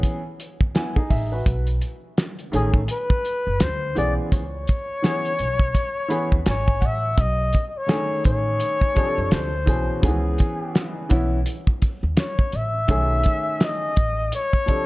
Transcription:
Already playing: E3 B3 C#4 G#4
0.03 kick, closed hi-hat
0.40 closed hi-hat
0.61 D#2, kick
0.75 B3 E4 G#5, snare, closed hi-hat
0.96 D#4 G#4, kick
1.10 A1 E5, kick, open hi-hat
1.32 F#4 B4
1.46 B1, kick, closed hi-hat
1.67 closed hi-hat
1.81 closed hi-hat
2.18 snare, closed hi-hat
2.39 closed hi-hat
2.52 A1 D#3 A3 C#4 G#4, closed hi-hat
2.56 G#4
2.74 kick
2.88 B4, closed hi-hat
3.10 kick
3.25 closed hi-hat
3.47 F#1
3.60 D2 C5, snare, closed hi-hat
3.95 B1 C#3 E3 B3 G#4 D5, closed hi-hat
4.32 C#2 C#5, kick, closed hi-hat
4.67 kick, closed hi-hat
5.02 E3 B3 C#4 G#4, snare, closed hi-hat
5.25 closed hi-hat
5.39 B1, closed hi-hat
5.59 kick
5.74 kick, closed hi-hat
6.08 E3 B3 C#4 G#4 B5, closed hi-hat
6.32 D#2, kick
6.46 G#1 C#5 G#5, snare, closed hi-hat
6.66 G#5, kick
6.81 A1 F#5, kick, closed hi-hat
6.86 E5
7.18 B1 D#5, kick, closed hi-hat
7.53 kick, closed hi-hat
7.68 D#5
7.77 C#5
7.87 D3 A3 C#4 G#4, snare, closed hi-hat
7.93 D#3
8.24 A1 C#5, kick, closed hi-hat
8.60 closed hi-hat
8.81 kick
8.95 C3 F3 D4 G#4, kick, closed hi-hat
9.04 A4
9.18 F#1
9.31 D2 C5, snare, closed hi-hat
9.66 B1 B2 E3 C#4 G#4, kick, closed hi-hat
10.01 C#2 D#3 B3 C#4 G#4, kick, closed hi-hat
10.08 E3
10.38 kick, closed hi-hat
10.75 snare, closed hi-hat
11.09 B1 E3 B3 C#4 E4, kick, closed hi-hat
11.46 closed hi-hat
11.67 kick
11.82 kick, closed hi-hat
12.03 D#2
12.17 C#5, snare, closed hi-hat
12.39 kick
12.52 A1 E5, closed hi-hat
12.88 B1 D#3 A3 C#4 G#4, kick, closed hi-hat
13.23 kick, closed hi-hat
13.60 D#5, snare, closed hi-hat
13.96 A1, kick, closed hi-hat
14.32 C#5, closed hi-hat
14.53 kick
14.66 C3 F3 D4 A4, kick, closed hi-hat

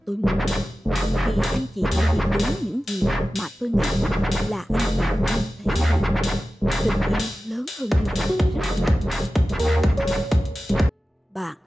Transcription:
0.23 D#1
0.48 open hi-hat
0.85 F1
0.96 open hi-hat
1.33 D#1
1.44 open hi-hat
1.81 D#1
1.91 D#2, open hi-hat
2.16 D#1
2.40 open hi-hat
2.88 open hi-hat
3.01 D#1
3.36 open hi-hat
3.73 D#1
3.84 open hi-hat
4.07 D#1
4.32 open hi-hat
4.69 F1
4.80 open hi-hat
5.17 D#1
5.28 open hi-hat
5.65 D#1
5.76 D#2, open hi-hat
6.00 D#1
6.24 open hi-hat
6.61 D#1
6.72 open hi-hat
6.85 D#1
7.20 open hi-hat
7.68 open hi-hat
7.92 D#1, kick, closed hi-hat
8.05 closed hi-hat
8.16 open hi-hat
8.29 F#4
8.40 F#4, kick, closed hi-hat
8.53 F1
8.63 open hi-hat
8.77 closed hi-hat
8.87 kick, closed hi-hat
9.01 D#1, closed hi-hat
9.11 open hi-hat
9.25 closed hi-hat
9.35 kick, closed hi-hat
9.49 D#1, closed hi-hat
9.59 D#2 A#4, open hi-hat
9.83 D#1, kick, closed hi-hat
9.97 C#5, closed hi-hat
10.07 open hi-hat
10.31 kick, closed hi-hat
10.45 closed hi-hat
10.56 open hi-hat
10.69 D#1, closed hi-hat
10.80 kick, closed hi-hat

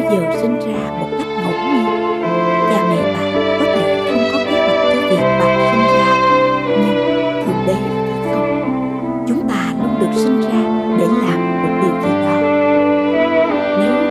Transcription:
Already playing: C2 A3 E4 A4
0.34 A3 D4
0.74 D2 A4
1.12 A4
1.47 F4
1.87 A3
2.23 F3 E4 C5
2.62 A3
2.98 G2 D4 D5
3.35 E4 A4
3.73 D4 G4
4.10 B3 E5
4.46 E4 G4 D5
4.83 B3 D4
5.18 C2 E4 C5
5.55 G4
5.90 C4 E4
6.30 D4
6.67 D4 E4 B4
7.06 D4 E4
7.45 C2 C4 A4
7.85 A4
8.24 D4 E4
8.63 C4
8.99 B3 E4
9.40 A3 C4
9.77 D2 A3 F4
10.16 G4 A4
10.52 F4 A4
10.90 A3 F4
11.11 B3
11.28 F3 C4 E4
11.65 A3 F4
12.03 G2 D4 G4
12.40 A4
12.76 D4 B4
13.15 B3 E4
13.49 D4 G4
13.85 B3

